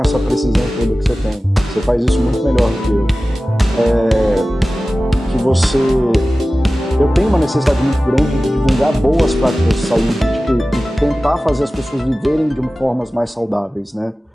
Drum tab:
HH |x-x-x-x-x-x-x-x-|x-x-x-x-x-x-x-x-|x-x-x-x-x-x-x-x-|x-x-x-x-x-x-x-x-|
CP |------------x---|------------x---|------------x---|------------x---|
SD |----o-------o---|----o-------o---|----o-------o---|----o-------o---|
BD |o---o---o---o---|o---o---o---o---|o---o---o---o---|o---o---o---o---|

HH |x-x-x-x---------|----------------|----------------|
CP |----------------|----------------|----------------|
SD |----o---o-o-oooo|----o-------o---|----------------|
BD |o---o---o---o---|o-----o---o-----|o-------o-o-----|